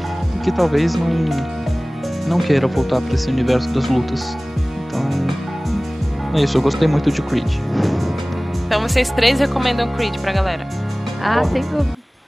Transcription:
Already playing: nylon-string guitar F2 D#3 G#3 F4, accordion F4 D#5 G#5
0.04 nylon-string guitar C4, open hi-hat, low woodblock, shaker
0.14 open hi-hat
0.22 cello D#2, nylon-string guitar D#3, accordion A#3 F#4 D#5, kick, open hi-hat, shaker
0.40 nylon-string guitar A#3, low woodblock
0.59 nylon-string guitar A#3, open hi-hat, shaker
0.77 open hi-hat, shaker
0.94 nylon-string guitar D#3, cross-stick, open hi-hat, shaker
1.12 nylon-string guitar F#4
1.31 nylon-string guitar A#3, felt piano F5, shaker
1.49 nylon-string guitar A#3, open hi-hat
1.66 cello A#2, nylon-string guitar D#3, felt piano D#5, kick, open hi-hat, shaker
1.85 nylon-string guitar A#3
2.03 cello F#2, nylon-string guitar A#3, felt piano C#5, shaker
2.12 shaker
2.21 open hi-hat, shaker
2.31 shaker
2.38 nylon-string guitar D#3, felt piano C5, cross-stick, open hi-hat, shaker
2.58 nylon-string guitar F#4
2.74 nylon-string guitar A#3, felt piano A#4, kick, open hi-hat, shaker
2.94 cello D#2, nylon-string guitar A#3, open hi-hat, shaker
3.03 open hi-hat
3.09 nylon-string guitar D#3, felt piano A#4, kick, open hi-hat, shaker
3.29 cello D#2, nylon-string guitar A#3
3.48 nylon-string guitar A#3, open hi-hat, shaker
3.66 open hi-hat, shaker
3.84 nylon-string guitar D#3, cross-stick, open hi-hat, shaker
4.03 nylon-string guitar F#4
4.21 nylon-string guitar A#3, low woodblock, shaker
4.38 nylon-string guitar A#3, open hi-hat, shaker
4.56 nylon-string guitar D#3, kick, open hi-hat, shaker
4.75 nylon-string guitar A#3
4.93 cello A#2, nylon-string guitar A#3, shaker
5.11 cello F#2, cross-stick, open hi-hat, shaker
5.29 nylon-string guitar D#3, cross-stick, open hi-hat, shaker
5.47 nylon-string guitar F#4, low woodblock
5.65 cello D#2, nylon-string guitar A#3, kick, open hi-hat, shaker
5.83 nylon-string guitar A#3, open hi-hat, shaker
5.93 open hi-hat
6.01 cello C#2, nylon-string guitar C#3, accordion C#4 F4, kick, open hi-hat, shaker
6.19 nylon-string guitar G#3, low woodblock
6.37 nylon-string guitar F3, open hi-hat, shaker
6.55 open hi-hat, shaker
6.74 nylon-string guitar C#3, cross-stick, open hi-hat, shaker
6.92 nylon-string guitar F4
7.10 nylon-string guitar F3, shaker
7.28 nylon-string guitar G#3, open hi-hat, shaker
7.46 cello G#2, nylon-string guitar C#3, kick, open hi-hat, shaker
7.49 shaker
7.51 shaker
7.53 shaker
7.55 shaker
7.57 shaker
7.60 shaker
7.62 nylon-string guitar G#3, shaker
7.82 cello F2, nylon-string guitar F3, shaker
8.00 open hi-hat, shaker
8.18 nylon-string guitar C#3, cross-stick, open hi-hat, shaker
8.37 nylon-string guitar F4
8.54 nylon-string guitar F3, kick, open hi-hat, shaker
8.72 cello C#2, nylon-string guitar G#3, open hi-hat, shaker
8.81 open hi-hat
8.90 nylon-string guitar C#3, accordion F5, kick, open hi-hat, shaker
9.09 cello C#2, nylon-string guitar G#3, low woodblock
9.26 nylon-string guitar F3, open hi-hat, shaker
9.45 open hi-hat, shaker
9.62 nylon-string guitar C#3, cross-stick, open hi-hat, shaker
9.81 nylon-string guitar F4
9.99 nylon-string guitar F3, low woodblock, shaker
10.17 nylon-string guitar G#3, open hi-hat, shaker
10.34 nylon-string guitar C#3, kick, open hi-hat, shaker
10.54 nylon-string guitar G#3
10.71 cello G#2, nylon-string guitar F3, shaker
10.89 cross-stick, open hi-hat, shaker
11.06 nylon-string guitar C#3, cross-stick, open hi-hat, shaker
11.25 cello F2, nylon-string guitar F4, open hi-hat, low woodblock
11.43 nylon-string guitar F3, kick, open hi-hat, shaker
11.61 nylon-string guitar G#3, shaker
11.70 open hi-hat
11.75 open hi-hat
11.79 cello D#2, nylon-string guitar D#3, accordion A#3 F#4 D#5, kick, open hi-hat, shaker
11.84 open hi-hat

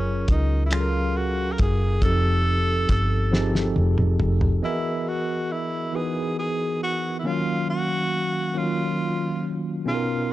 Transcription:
Already playing: fingered electric bass F#1, tine electric piano F#3 C#4 F4 G#4 A#4, tenor saxophone C#4
0.28 fingered electric bass C#2, tenor saxophone D#4, kick, closed hi-hat
0.66 tenor saxophone E4
0.71 tine electric piano F#3 C#4 G#4 A4 F5, tenor saxophone F4, finger snap, closed hi-hat
0.81 tine electric piano A#4
1.16 tenor saxophone F#4
1.52 tenor saxophone A#4
1.58 fingered electric bass F#1, tenor saxophone G#4, kick, closed hi-hat
2.01 fingered electric bass F1, tine electric piano F3 C4 D#4 G4 A4, tenor saxophone A4, kick, closed hi-hat
2.89 fingered electric bass G1, kick, closed hi-hat
3.31 tine electric piano F3 C4 D#4 G4 G#4, snare
3.41 tine electric piano A4
3.55 snare
3.76 fingered electric bass F1, high tom
3.98 mid tom
4.20 fingered electric bass F1, mid tom
4.41 floor tom
4.62 tine electric piano E3 B3 F#4 G#4 A#4 D#5, tenor saxophone E4
5.08 tenor saxophone F#4
5.51 tenor saxophone E4
5.92 tine electric piano E3 B3 D#4 F#4 G#4 B4, tenor saxophone G#4
6.39 tenor saxophone G#4
6.83 tenor saxophone F#4
7.19 tenor saxophone E4
7.23 tine electric piano D#3 F#3 A#3 C#4 F5, tenor saxophone F4
7.70 tenor saxophone F#4
8.54 tine electric piano D#3 F#3 A#3 C#4 F4, tenor saxophone F4
9.85 tine electric piano B2 B3 C#4 D#4 G#4, tenor saxophone F4
9.94 tine electric piano A#4

